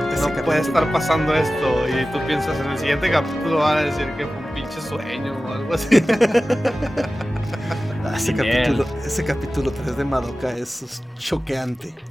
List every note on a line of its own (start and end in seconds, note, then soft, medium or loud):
0.00 0.80 B1 loud
0.00 0.16 G#3 medium
0.00 0.16 C#4 medium
0.00 0.46 F4 loud
0.00 0.16 C#5 medium
0.00 0.47 F5 loud
0.00 0.48 F5 loud
0.00 0.49 F5 loud
0.14 0.23 B1 medium
0.14 0.28 B1 medium
0.14 0.34 G#3 medium
0.14 0.34 C#4 medium
0.14 0.22 G#4 medium
0.14 0.22 C#5 medium
0.14 0.34 C#5 medium
0.14 0.25 C#5 medium
0.35 0.54 G#3 medium
0.35 0.55 C#4 medium
0.35 0.55 C#5 medium
0.44 0.54 B1 medium
0.44 0.59 B1 medium
0.44 0.77 C#4 loud
0.44 0.78 C#4 medium
0.44 0.54 G#4 medium
0.44 0.52 C#5 medium
0.44 0.77 C#5 loud
0.44 0.77 C#5 medium
0.44 0.55 C#5 medium
0.44 0.79 C#5 loud
0.56 0.75 G#3 medium
0.56 0.76 C#4 medium
0.56 0.75 C#5 medium
0.76 0.85 A1 medium
0.76 0.89 A1 loud
0.76 0.97 A1 loud
0.76 1.34 F#4 loud
0.76 0.85 F#4 medium
0.76 0.84 C#5 medium
0.76 0.85 C#5 medium
0.76 1.37 F#5 loud
0.76 1.36 F#5 loud
0.76 1.34 F#5 loud
0.98 1.15 F#3 medium
0.98 1.15 C#4 medium
0.98 1.15 C#5 medium
1.06 1.18 A1 medium
1.06 1.16 A1 medium
1.06 1.16 F#4 medium
1.06 1.14 C#5 medium
1.18 1.34 F#3 medium
1.18 1.34 C#4 medium
1.18 1.35 C#5 medium
1.34 1.43 A1 medium
1.34 1.47 A1 medium
1.34 1.53 F#3 medium
1.34 1.53 C#4 medium
1.34 1.43 F#4 medium
1.34 1.91 A4 loud
1.34 1.92 A4 medium
1.34 1.42 C#5 medium
1.34 1.43 C#5 medium
1.34 1.54 C#5 medium
1.34 1.92 A5 loud
1.34 1.93 A5 loud
1.34 1.92 A5 loud
1.54 1.71 F#3 medium
1.54 1.71 C#4 medium
1.54 1.72 C#5 medium
1.63 1.74 A1 medium
1.63 1.72 A1 medium
1.63 1.71 F#4 medium
1.63 1.73 C#5 medium
1.76 1.91 F#3 medium
1.76 1.91 C#4 medium
1.76 1.92 C#5 medium
1.90 2.02 A#1 medium
1.90 2.00 A#1 medium
1.90 2.10 A#1 loud
1.90 2.78 G4 loud
1.90 1.98 A#4 medium
1.90 1.99 C#5 medium
1.90 2.00 D#5 medium
1.90 2.76 G5 loud
1.90 2.78 G5 loud
1.90 2.76 G5 loud
2.13 2.29 A#3 medium
2.13 2.29 D#4 medium
2.13 2.29 C#5 medium
2.18 2.30 A#1 medium
2.18 2.28 A#1 medium
2.18 2.27 A#4 medium
2.18 2.28 C#5 medium
2.18 2.26 D#5 medium
2.31 2.48 A#3 medium
2.31 2.48 D#4 medium
2.31 2.49 C#5 medium
2.48 2.56 A#1 medium
2.48 2.60 A#1 medium
2.48 2.67 A#3 medium
2.48 2.56 A#4 medium
2.48 2.56 C#5 medium
2.48 2.57 D#5 medium
2.52 2.68 D#4 medium
2.52 2.68 C#5 medium
2.69 2.86 A#3 medium
2.69 2.86 D#4 medium
2.69 2.86 C#5 medium
2.76 2.84 A#1 medium
2.76 2.89 A#1 medium
2.76 3.06 D#4 loud
2.76 3.06 D#4 medium
2.76 2.85 A#4 medium
2.76 2.85 C#5 medium
2.76 3.10 D#5 medium
2.76 3.07 D#5 medium
2.76 3.06 D#5 loud
2.76 2.87 D#5 medium
2.88 3.05 A#3 medium
2.88 3.05 D#4 medium
2.88 3.05 C#5 medium
3.03 3.13 G1 medium
3.03 3.17 G1 loud
3.03 3.24 G2 loud
3.03 3.62 C#4 medium
3.03 3.62 C#4 loud
3.03 3.15 A#4 medium
3.03 3.60 C#5 loud
3.03 3.14 C#5 medium
3.03 3.61 C#5 medium
3.03 3.14 D#5 medium
3.08 3.65 C#5 medium
3.24 3.41 A#3 medium
3.24 3.42 D#4 medium
3.24 3.42 C#5 medium
3.31 3.43 G1 medium
3.31 3.46 G1 medium
3.31 3.39 C#5 medium
3.31 3.42 D#5 medium
3.36 3.44 A#4 medium
3.43 3.61 A#3 medium
3.43 3.61 D#4 medium
3.43 3.62 C#5 medium
3.59 3.80 D#4 medium
3.59 4.22 F4 medium
3.59 3.71 A#4 medium
3.59 3.71 C#5 medium
3.59 4.23 F5 loud
3.59 4.20 F5 medium
3.63 3.75 G1 medium
3.63 3.71 G1 medium
3.63 3.79 A#3 medium
3.63 4.23 F4 loud
3.63 3.80 C#5 medium
3.63 3.73 D#5 medium
3.63 4.23 F5 loud
3.81 3.99 A#3 medium
3.81 4.00 D#4 medium
3.81 4.00 C#5 medium
3.92 4.01 G1 medium
3.92 4.05 G1 medium
3.92 4.00 A#4 medium
3.92 4.00 C#5 medium
3.92 4.01 D#5 medium
4.00 4.20 A#3 medium
4.00 4.20 D#4 medium
4.00 4.21 C#5 medium
4.21 4.31 G1 medium
4.21 4.36 G1 medium
4.21 4.42 G2 medium
4.21 5.15 D#4 medium
4.21 5.14 D#4 medium
4.21 4.31 A#4 medium
4.21 4.30 C#5 medium
4.21 5.13 D#5 medium
4.21 5.15 D#5 medium
4.21 5.14 D#5 medium
4.21 4.31 D#5 medium
4.43 4.61 A#3 medium
4.43 4.62 D#4 medium
4.43 4.61 C#5 medium
4.52 4.66 G1 medium
4.52 4.62 G1 medium
4.52 4.62 A#4 medium
4.52 4.60 C#5 medium
4.52 4.63 D#5 medium
4.62 4.81 A#3 medium
4.62 4.81 D#4 medium
4.62 4.82 C#5 medium
4.83 4.97 G1 medium
4.83 4.93 G1 medium
4.83 5.02 A#3 medium
4.83 5.02 D#4 medium
4.83 4.93 A#4 medium
4.83 4.91 C#5 medium
4.83 5.02 C#5 medium
4.87 4.95 D#5 medium
5.03 5.22 A#3 medium
5.03 5.22 D#4 medium
5.03 5.23 C#5 medium
5.13 5.28 G1 medium
5.13 5.24 G1 medium
5.13 5.45 C#4 medium
5.13 5.44 C#4 medium
5.13 5.24 A#4 medium
5.13 5.45 C#5 medium
5.13 5.43 C#5 medium
5.13 5.46 C#5 medium
5.13 5.23 C#5 medium
5.13 5.24 D#5 medium
5.23 5.43 A#3 medium
5.23 5.44 D#4 medium
5.23 5.44 C#5 medium
5.43 5.59 G#1 medium
5.43 5.66 G#2 medium
5.43 5.54 G#2 soft
5.43 6.08 C#4 medium
5.43 6.08 C#4 loud
5.43 5.55 G#4 medium
5.43 5.85 C#5 medium
5.43 5.87 C#5 medium
5.43 5.55 D#5 medium
5.47 5.56 G#1 medium
5.47 5.88 C#5 medium
5.47 5.55 D#5 medium
5.56 5.61 G#2 soft
5.62 5.68 G#2 soft
5.62 5.83 G#3 soft
5.62 5.84 D#4 medium
5.62 5.84 D#5 medium
5.69 5.76 G#2 soft
5.78 5.90 G#1 medium
5.78 5.87 G#1 medium
5.78 5.86 G#4 medium
5.78 5.87 D#5 medium
5.78 5.88 D#5 medium
5.84 5.91 G#2 soft
5.84 6.05 G#3 soft
5.84 6.06 D#4 medium
5.84 6.06 D#5 medium
5.92 5.98 G#2 soft
6.06 6.12 G#2 soft
6.06 6.28 G#3 medium
6.06 7.69 C4 medium
6.06 6.29 D#4 medium
6.06 6.17 G#4 medium
6.06 7.63 C5 medium
6.06 7.64 C5 medium
6.06 7.65 C5 medium
6.06 6.29 D#5 medium
6.10 6.23 G#1 medium
6.10 6.19 G#1 medium
6.10 6.20 G#2 soft
6.10 6.21 D#5 medium
6.10 6.70 G#5 medium
6.21 6.26 G#2 soft
6.27 6.34 G#2 medium
6.27 6.49 G#3 soft
6.32 6.41 G#2 medium
6.32 6.49 D#4 medium
6.32 6.49 D#5 medium
6.40 6.53 G#1 medium
6.40 6.50 G#1 medium
6.40 6.48 G#2 medium
6.40 6.49 G#4 soft
6.40 6.51 D#5 soft
6.49 6.56 G#2 medium
6.49 6.70 G#3 medium
6.49 6.70 D#4 medium
6.49 6.70 D#5 medium
6.57 6.64 G#2 medium
6.65 6.71 G#2 medium
6.71 6.86 G#1 medium
6.71 6.81 G#1 medium
6.71 6.94 D#2 medium
6.71 6.78 G#2 medium
6.71 6.79 G#4 medium
6.71 6.81 D#5 medium
6.71 7.38 A5 medium
6.79 6.86 G#2 medium
6.87 6.94 G#2 medium
6.96 7.02 G#2 medium
6.96 7.14 G#3 medium
6.96 7.15 D#4 soft
6.96 7.16 D#5 medium
7.03 7.18 G#1 medium
7.03 7.14 G#1 soft
7.03 7.09 G#2 medium
7.03 7.13 G#4 medium
7.08 7.16 G#2 medium
7.08 7.16 D#5 medium
7.16 7.23 G#2 medium
7.16 7.35 G#3 medium
7.16 7.36 D#4 medium
7.16 7.36 D#5 medium
7.24 7.31 G#2 medium
7.32 7.48 G#1 medium
7.32 7.39 G#2 medium
7.36 7.46 G#1 medium
7.36 7.46 G#2 medium
7.36 7.55 G#3 medium
7.36 7.56 D#4 soft
7.36 7.45 G#4 medium
7.36 7.56 D#5 soft
7.36 7.47 D#5 soft
7.36 8.00 G#5 medium
7.47 7.53 G#2 loud
7.54 7.60 G#2 medium
7.54 7.77 G#3 medium
7.54 7.77 D#4 medium
7.59 7.68 G#2 medium
7.59 7.77 D#5 medium
7.66 7.80 G#1 medium
7.66 7.78 G#1 medium
7.66 7.74 G#2 medium
7.66 7.77 G#4 medium
7.66 7.76 D#5 medium
7.75 7.81 G#2 loud
7.75 7.98 G#3 medium
7.79 7.89 G#2 loud
7.79 7.99 D#4 soft
7.79 7.99 D#5 medium
7.90 7.97 G#2 loud
7.99 9.23 C#2 medium
7.99 10.49 C#2 medium
7.99 10.50 C#2 medium
7.99 8.17 C#4 medium
7.99 8.78 E4 medium
7.99 8.15 C#5 medium
7.99 8.16 G#5 soft
8.16 8.34 E4 medium
8.16 8.33 G#4 soft
8.16 8.33 E5 soft
8.32 8.84 G#2 soft
8.32 8.50 C#4 soft
8.32 8.49 C#5 medium
8.32 8.49 G#5 soft
8.48 8.65 E4 soft
8.48 8.65 G#4 soft
8.48 8.65 E5 soft
8.64 8.80 C#4 soft
8.64 8.94 E4 medium
8.64 8.79 C#5 soft
8.64 8.93 C#5 medium
8.64 8.80 G#5 medium
8.79 8.97 E4 medium
8.79 8.96 G#4 soft
8.79 8.97 E5 medium
8.83 8.97 G#4 medium
8.96 9.47 G#3 soft
8.96 9.13 C#4 soft
8.96 9.12 C#5 medium
8.96 9.12 G#5 soft
9.00 9.29 A4 medium
9.12 9.28 E4 soft
9.12 9.28 G#4 soft
9.12 9.28 E5 medium
9.27 10.49 C#2 medium
9.27 9.42 C#4 medium
9.27 10.22 G#4 medium
9.27 9.42 C#5 soft
9.27 9.43 G#5 medium
9.42 9.59 E4 medium
9.42 9.59 G#4 soft
9.42 9.60 E5 soft
9.58 10.11 G#2 medium
9.58 9.75 C#4 medium
9.58 9.75 C#5 medium
9.58 9.75 G#5 soft
9.75 9.91 E4 soft
9.75 9.92 G#4 soft
9.75 9.91 E5 soft
9.90 10.05 C#4 soft
9.90 10.19 E4 soft
9.90 10.19 C#5 soft
9.90 10.06 G#5 medium
9.94 10.07 C#5 medium
10.06 10.22 E4 soft
10.06 10.24 G#4 medium
10.06 10.23 E5 medium
10.21 10.53 G#3 medium
10.21 10.37 C#4 medium
10.21 10.53 F#4 medium
10.21 10.39 C#5 soft
10.21 10.39 G#5 medium
10.37 10.53 E4 soft
10.37 10.54 G#4 soft
10.37 10.53 E5 medium
10.50 10.55 E4 medium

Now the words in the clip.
no capítulo. puede estar pasando esto y tú piensas en el siguiente capítulo van a decir que fue un pinche sueño o algo así. Ah, ese, capítulo, ese capítulo 3 de Madoka es choqueante,